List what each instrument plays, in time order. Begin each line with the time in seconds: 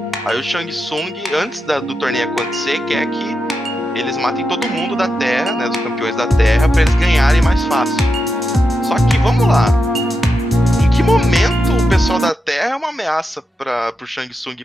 Already playing: ambient pad G#3 F4 A#4 F5
0.13 finger snap
0.29 claves
0.97 claves
1.25 finger snap
1.82 steel tongue drum C#4
2.10 duduk D#4, steel tongue drum F4
2.38 duduk F4, finger snap
2.53 claves
2.66 steel tongue drum C#4
2.94 steel tongue drum A#3, duduk D#4
3.50 steel tongue drum C#4, duduk C#4, finger snap
3.65 claves
3.78 steel tongue drum F4
4.06 duduk C4, steel tongue drum F4
4.34 steel tongue drum C#4
4.62 steel tongue drum A#3, duduk C4, finger snap
4.77 claves
4.91 duduk A#3
5.18 steel tongue drum C#4
5.46 steel tongue drum F4, claves
5.74 steel tongue drum F4, finger snap
6.02 steel tongue drum C#4, duduk C#4
6.30 analog synth bass A#1, steel tongue drum F4, kick, open hi-hat, shaker
6.46 open hi-hat, shaker
6.58 steel tongue drum C#4, shaker
6.66 ambient pad A#3
6.74 analog synth bass A#1, open hi-hat, shaker
6.78 ambient pad F4
6.87 steel tongue drum A#3, duduk F4, finger snap, kick, open hi-hat, shaker
7.02 claves, shaker
7.15 shaker
7.30 open hi-hat, shaker
7.42 analog synth bass F1, steel tongue drum C#4, duduk D#4, kick, open hi-hat, shaker
7.59 shaker
7.71 steel tongue drum F4, open hi-hat, shaker
7.75 ambient pad F5
7.86 open hi-hat, shaker
7.98 duduk C#4, steel tongue drum F4, finger snap, kick, open hi-hat, shaker
8.14 claves, shaker
8.26 steel tongue drum C#4, open hi-hat, shaker
8.42 open hi-hat, shaker
8.48 open hi-hat
8.54 steel tongue drum A#3, duduk C4, kick, open hi-hat, shaker
8.70 open hi-hat, shaker
8.84 shaker
8.98 analog synth bass A#1, open hi-hat, shaker
9.11 steel tongue drum C#4, finger snap, kick, open hi-hat, shaker
9.27 shaker
9.39 duduk A#3, steel tongue drum F4, shaker
9.54 open hi-hat, shaker
9.67 steel tongue drum F4, kick, open hi-hat, shaker
9.83 shaker
9.95 steel tongue drum C#4, open hi-hat, claves, shaker
10.10 open hi-hat, shaker
10.23 analog synth bass A#1, steel tongue drum A#3, finger snap, kick, open hi-hat, shaker
10.39 shaker
10.51 analog synth bass A#1, duduk C#4, open hi-hat, shaker
10.66 open hi-hat, shaker
10.73 open hi-hat
10.79 analog synth bass A#1, steel tongue drum C#4, kick, open hi-hat, shaker
10.95 open hi-hat, shaker
11.07 steel tongue drum F4, shaker
11.23 analog synth bass A#1, open hi-hat, shaker
11.35 steel tongue drum F4, duduk F4, finger snap, kick, open hi-hat, shaker
11.51 claves, shaker
11.63 steel tongue drum C#4, shaker
11.79 open hi-hat, shaker
11.91 analog synth bass F1, steel tongue drum A#3, duduk D#4, kick, open hi-hat, shaker
12.08 shaker
12.20 open hi-hat, shaker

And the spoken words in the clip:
Aí o Shang Tsung, antes da- do torneio acontecer, quer que eles matem todo mundo da Terra, né, dos campeões da Terra, pra eles ganharem mais fácil. Só que vamos lá. Em que momento o pessoal da Terra é uma ameaça para pro Shang Tsung e